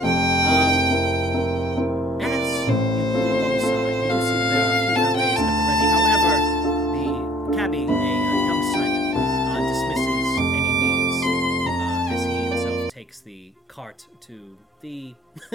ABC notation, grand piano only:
X:1
M:6/8
L:1/8
Q:3/8=47
K:F
V:1 name="Grand piano"
[F,,,F,,] [CEB] [CEB] [CEB] [CEB] [CEB] | [A,,,A,,] [CFA] [CFA] [CFA] [CFA] [CFA] | D,, [DFA] [DFA] [DFA] [DFA] [DFA] | [G,,,G,,] [DFG] [DFG] C,, [CEG] [CEG] |
[F,,,F,,] [CFA] [CFA] F,, [B,FB] [B,FB] |]